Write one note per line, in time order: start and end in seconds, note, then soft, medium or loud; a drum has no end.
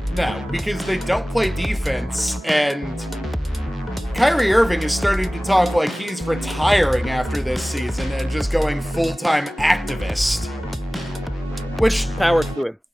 0.00 0.26 A1 loud
0.00 1.61 C#3 medium
0.00 1.61 F#3 medium
0.00 8.37 A3 medium
0.00 1.61 E4 medium
0.07 closed hi-hat soft
0.17 closed hi-hat medium
0.28 0.47 C#2 loud
0.28 cross-stick medium
0.49 1.11 F#1 medium
0.49 cross-stick soft
0.59 kick medium
0.59 open hi-hat medium
0.80 snare loud
1.01 cross-stick medium
1.01 closed hi-hat medium
1.13 1.42 F#1 loud
1.13 kick medium
1.13 cross-stick medium
1.43 1.63 F#1 medium
1.43 closed hi-hat medium
1.64 2.05 B1 loud
1.64 8.37 D3 medium
1.64 8.37 B3 medium
1.64 12.63 F#4 medium
1.64 kick loud
1.76 closed hi-hat soft
1.86 closed hi-hat medium
2.07 2.38 B1 loud
2.18 cross-stick medium
2.28 open hi-hat medium
2.49 snare loud
2.70 cross-stick medium
2.70 closed hi-hat medium
2.82 3.22 A1 loud
3.12 cross-stick medium
3.12 closed hi-hat medium
3.24 3.64 D2 loud
3.34 kick loud
3.45 closed hi-hat soft
3.55 closed hi-hat medium
3.66 3.85 F#1 loud
3.87 4.49 B1 loud
3.87 cross-stick medium
3.97 kick medium
3.97 open hi-hat medium
4.18 snare loud
4.39 cross-stick medium
4.39 closed hi-hat medium
4.51 5.01 B1 loud
4.51 kick medium
4.51 cross-stick medium
4.81 closed hi-hat medium
5.03 5.43 B1 loud
5.03 kick loud
5.14 closed hi-hat soft
5.24 closed hi-hat medium
5.45 5.76 B1 loud
5.56 cross-stick medium
5.66 open hi-hat loud
5.87 snare loud
6.08 cross-stick medium
6.08 closed hi-hat medium
6.20 6.60 A1 loud
6.50 cross-stick medium
6.50 closed hi-hat medium
6.62 7.02 D2 loud
6.72 kick loud
6.83 closed hi-hat soft
6.93 closed hi-hat medium
7.04 7.23 F#1 loud
7.04 cross-stick medium
7.25 7.87 D2 loud
7.25 cross-stick medium
7.35 kick medium
7.35 open hi-hat loud
7.56 snare loud
7.77 cross-stick medium
7.77 closed hi-hat medium
7.89 8.39 B1 loud
7.89 kick medium
7.89 cross-stick medium
7.98 snare medium
8.19 closed hi-hat medium
8.41 8.81 F#1 loud
8.41 12.63 E3 medium
8.41 12.63 A3 medium
8.41 12.63 C#4 medium
8.41 kick loud
8.52 closed hi-hat soft
8.62 closed hi-hat medium
8.83 9.14 F#1 loud
8.94 cross-stick medium
9.04 open hi-hat loud
9.25 snare loud
9.46 cross-stick medium
9.46 closed hi-hat medium
9.58 9.98 E1 loud
9.88 cross-stick medium
9.88 closed hi-hat medium
10.00 10.40 A1 loud
10.10 kick loud
10.21 closed hi-hat soft
10.31 closed hi-hat medium
10.42 10.61 C#2 loud
10.63 11.25 F#1 medium
10.63 cross-stick medium
10.73 kick medium
10.73 open hi-hat loud
10.94 snare loud
11.15 cross-stick medium
11.15 closed hi-hat medium
11.27 11.77 F#1 loud
11.27 kick medium
11.27 cross-stick medium
11.57 closed hi-hat medium
11.79 12.19 F#1 loud
11.79 kick loud
11.90 closed hi-hat soft
12.00 closed hi-hat medium
12.21 12.52 F#1 loud
12.32 cross-stick medium
12.42 open hi-hat medium